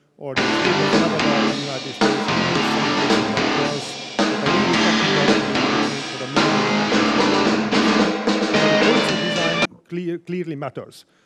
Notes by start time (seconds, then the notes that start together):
0.36 D1 D2 A2 D3, kick, open hi-hat
0.64 G1 G2 D3 G3, kick
0.79 snare
0.91 D1 D2 A2, snare, open hi-hat
1.18 D1 D2 A2 D3, kick
1.47 open hi-hat
2.01 snare, open hi-hat
2.26 F1 F2 C3 F3, kick
2.55 D1 D2 A2 D3, kick, open hi-hat
2.81 G1 G2 D3 G3
2.96 snare
3.09 D1 D2 A2, snare, open hi-hat
3.35 D1 D2 A2 D3, kick
3.64 open hi-hat
4.19 snare, open hi-hat
4.46 F1 F2 C3 F3, kick
4.73 D1 D2 A2 D3, kick, crash
5.00 G1 G2 D3 G3
5.15 snare
5.27 D1 D2 A2, snare, open hi-hat
5.55 D1 D2 A2 D3, kick
5.82 open hi-hat
6.36 G#1 G#2 D#3 G#3, snare, open hi-hat
6.90 D1 D2 A2 D3, snare
7.18 G1 G2 D3 G3, snare
7.32 snare
7.45 D1 D2 A2, snare
7.72 D1 D2 A2 D3, snare
7.86 snare
7.99 snare
8.27 snare
8.41 snare
8.53 G#1 G#2 D#3 G#3 D#5, snare
8.82 D5, snare
8.95 snare
9.08 D1, kick, ride
9.35 D1, snare, ride
9.62 D2, snare, ride